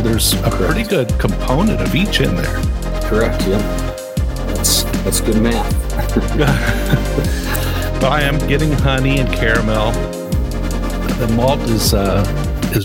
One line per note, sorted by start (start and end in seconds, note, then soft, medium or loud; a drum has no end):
0.00 0.11 G1 medium
0.00 0.11 A#3 loud
0.00 0.11 D4 medium
0.00 0.11 F4 medium
0.00 0.11 G4 medium
0.00 0.11 D5 loud
0.13 0.50 G1 loud
0.13 0.50 A#3 medium
0.13 0.50 D4 medium
0.13 0.50 F4 medium
0.13 0.50 G4 medium
0.13 0.50 F5 medium
0.13 kick medium
0.13 closed hi-hat medium
0.32 0.50 D5 medium
0.32 snare loud
0.32 closed hi-hat medium
0.51 0.59 G1 loud
0.51 0.60 A#3 loud
0.51 0.60 D4 medium
0.51 0.60 F4 medium
0.51 0.60 G4 medium
0.51 0.67 D5 medium
0.51 0.60 F5 loud
0.51 closed hi-hat medium
0.61 0.79 G1 loud
0.61 0.81 A#3 medium
0.61 0.81 D4 medium
0.61 0.81 F4 medium
0.61 0.81 G4 medium
0.61 0.81 D5 medium
0.71 closed hi-hat medium
0.90 1.13 C5 loud
0.90 open hi-hat medium
1.09 1.65 F1 medium
1.09 1.65 C4 medium
1.09 1.65 D#4 medium
1.09 1.65 F4 medium
1.09 1.65 G#4 medium
1.09 1.65 D#5 loud
1.09 kick loud
1.09 closed hi-hat medium
1.09 ride soft
1.29 closed hi-hat medium
1.48 closed hi-hat medium
1.67 2.61 F1 loud
1.67 2.61 C4 medium
1.67 2.61 D#4 medium
1.67 2.61 F4 medium
1.67 2.61 G#4 medium
1.67 2.61 D#5 medium
1.67 1.82 D#5 medium
1.67 closed hi-hat medium
1.86 snare loud
1.86 closed hi-hat medium
1.86 ride soft
2.05 2.13 A#4 loud
2.05 closed hi-hat medium
2.15 2.21 C5 medium
2.24 2.31 C5 medium
2.24 closed hi-hat medium
2.44 open hi-hat medium
2.63 3.19 F1 loud
2.63 3.19 F4 medium
2.63 3.18 D#5 loud
2.63 kick loud
2.63 closed hi-hat medium
2.63 ride soft
2.82 closed hi-hat medium
2.92 2.98 D#5 medium
3.01 3.08 D#5 medium
3.01 closed hi-hat medium
3.21 3.57 F1 medium
3.21 3.57 C4 medium
3.21 3.57 D#4 medium
3.21 3.57 F4 medium
3.21 3.57 G#4 medium
3.21 3.36 D#5 medium
3.21 3.57 F5 medium
3.21 closed hi-hat medium
3.40 snare loud
3.40 closed hi-hat medium
3.40 ride soft
3.59 3.67 F1 loud
3.59 3.67 C4 loud
3.59 3.67 D#4 medium
3.59 3.67 F4 medium
3.59 3.67 G#4 medium
3.59 3.67 F5 loud
3.59 closed hi-hat medium
3.69 3.87 F1 loud
3.69 3.89 C4 medium
3.69 3.89 D#4 medium
3.69 3.89 F4 medium
3.69 3.89 G#4 medium
3.69 3.89 D#5 loud
3.79 closed hi-hat medium
3.88 3.94 C5 loud
3.98 4.04 C5 medium
3.98 open hi-hat medium
4.17 4.73 F1 medium
4.17 4.72 A#3 medium
4.17 4.72 D4 medium
4.17 4.72 F4 medium
4.17 4.72 G#4 medium
4.17 4.72 D5 loud
4.17 kick loud
4.17 closed hi-hat medium
4.17 ride medium
4.36 closed hi-hat medium
4.55 closed hi-hat medium
4.74 5.72 F1 loud
4.74 5.68 A#3 medium
4.74 5.68 D4 medium
4.74 5.68 F4 medium
4.74 5.68 G#4 medium
4.74 5.68 D5 medium
4.74 4.90 D5 medium
4.74 closed hi-hat medium
4.94 snare loud
4.94 closed hi-hat medium
4.94 ride soft
5.13 5.21 A#4 medium
5.13 closed hi-hat medium
5.23 5.29 C5 medium
5.32 5.38 C5 medium
5.32 closed hi-hat medium
5.51 open hi-hat medium
5.71 6.27 G1 medium
5.71 6.26 F4 medium
5.71 kick loud
5.71 closed hi-hat medium
5.71 ride soft
5.90 5.96 D5 medium
5.90 closed hi-hat medium
6.00 6.06 D5 medium
6.09 closed hi-hat medium
6.28 6.65 G1 loud
6.28 6.65 A#3 medium
6.28 6.65 D4 medium
6.28 6.65 F4 medium
6.28 6.65 G4 medium
6.28 6.65 F5 medium
6.28 closed hi-hat medium
6.48 6.65 D5 medium
6.48 snare loud
6.48 closed hi-hat medium
6.48 ride soft
6.67 6.94 G1 loud
6.67 6.94 A#3 medium
6.67 6.94 D4 medium
6.67 6.94 F4 medium
6.67 6.94 G4 medium
6.67 6.82 D5 medium
6.67 6.94 G5 medium
6.67 closed hi-hat medium
6.86 closed hi-hat medium
6.96 7.23 G1 loud
6.96 7.22 A#3 medium
6.96 7.22 D4 medium
6.96 7.22 F4 medium
6.96 7.22 G4 medium
6.96 7.22 C5 medium
7.05 7.28 C5 medium
7.05 open hi-hat medium
7.23 7.80 F1 medium
7.23 8.37 F3 medium
7.23 8.37 C4 medium
7.23 7.80 D#4 medium
7.23 8.38 D#4 medium
7.23 7.80 F4 medium
7.23 7.80 G#4 medium
7.23 kick loud
7.23 closed hi-hat medium
7.23 crash medium
7.23 ride soft
7.27 8.39 G#4 loud
7.44 closed hi-hat medium
7.63 closed hi-hat medium
7.82 8.77 F1 loud
7.82 8.76 C4 medium
7.82 8.76 D#4 medium
7.82 8.76 F4 medium
7.82 8.76 G#4 medium
7.82 7.97 D#5 medium
7.82 8.76 D#5 medium
7.82 closed hi-hat medium
8.01 snare loud
8.01 closed hi-hat medium
8.01 ride soft
8.21 8.29 A#4 medium
8.21 closed hi-hat medium
8.30 8.37 C5 medium
8.39 8.75 F3 loud
8.39 8.76 C4 medium
8.39 8.76 D#4 medium
8.39 8.77 G#4 loud
8.39 8.46 C5 medium
8.39 closed hi-hat medium
8.59 open hi-hat loud
8.77 9.34 F1 medium
8.77 9.91 F3 loud
8.77 9.91 C4 medium
8.77 9.34 C4 loud
8.77 9.34 D#4 medium
8.77 9.92 D#4 medium
8.77 9.34 F4 medium
8.77 9.34 G#4 medium
8.77 9.34 D#5 loud
8.77 kick loud
8.77 closed hi-hat medium
8.77 ride soft
8.81 9.93 G#4 loud
8.98 closed hi-hat medium
9.08 9.14 D#5 medium
9.17 9.23 D#5 medium
9.17 closed hi-hat medium
9.36 9.73 F1 loud
9.36 9.73 C4 medium
9.36 9.73 D#4 medium
9.36 9.73 F4 medium
9.36 9.73 G#4 medium
9.36 9.51 D#5 medium
9.36 9.73 F5 medium
9.36 closed hi-hat medium
9.55 snare loud
9.55 closed hi-hat medium
9.55 ride soft
9.75 9.82 F1 loud
9.75 9.83 C4 loud
9.75 9.83 D#4 medium
9.75 9.83 F4 medium
9.75 9.83 G#4 medium
9.75 9.83 F5 loud
9.75 closed hi-hat medium
9.84 10.02 F1 loud
9.84 10.04 C4 medium
9.84 10.04 D#4 medium
9.84 10.04 F4 medium
9.84 10.04 G#4 medium
9.84 10.04 D#5 loud
9.93 10.30 F3 loud
9.93 10.30 C4 medium
9.93 10.30 D#4 medium
9.93 10.31 G#4 loud
9.93 closed hi-hat medium
10.04 10.10 C5 loud
10.13 10.19 C5 medium
10.13 open hi-hat medium
10.30 10.88 F1 medium
10.30 11.44 A#3 medium
10.30 10.88 A#3 medium
10.30 11.45 D4 medium
10.30 10.88 D4 medium
10.30 10.88 F4 medium
10.30 10.88 G#4 medium
10.30 10.88 D5 loud
10.30 kick loud
10.30 closed hi-hat medium
10.30 ride soft
10.34 11.46 G#4 loud
10.51 closed hi-hat medium
10.71 closed hi-hat medium
10.90 11.84 F1 medium
10.90 11.84 A#3 medium
10.90 11.84 D4 medium
10.90 11.84 F4 medium
10.90 11.84 G#4 medium
10.90 11.05 D5 medium
10.90 11.84 D5 medium
10.90 closed hi-hat medium
11.09 snare loud
11.09 closed hi-hat medium
11.09 ride soft
11.28 11.36 A#4 medium
11.28 closed hi-hat medium
11.38 11.44 C5 medium
11.47 11.83 A#3 loud
11.47 11.84 D4 medium
11.47 11.84 G#4 loud
11.47 closed hi-hat medium
11.67 open hi-hat medium
11.84 12.42 G1 medium
11.84 12.78 G3 medium
11.84 12.78 D4 medium
11.84 12.42 D4 medium
11.84 12.78 F4 medium
11.84 12.78 A#4 loud
11.84 12.42 D5 loud
11.84 kick loud
11.84 closed hi-hat medium
11.84 ride soft
12.05 12.12 D5 loud
12.05 closed hi-hat medium
12.15 12.21 D5 medium
12.24 closed hi-hat medium
12.44 12.78 G1 medium
12.44 12.78 A#3 medium
12.44 12.78 D4 medium
12.44 12.78 F4 medium
12.44 12.78 G4 medium
12.44 12.78 F5 medium
12.44 kick medium
12.44 closed hi-hat medium
12.63 12.78 D5 medium
12.63 snare loud
12.63 closed hi-hat medium
12.63 ride soft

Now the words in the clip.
there's a Correct. pretty good component of each in there. Correct. Yep. That's that's good math. well, I am getting honey and caramel. The malt is uh, is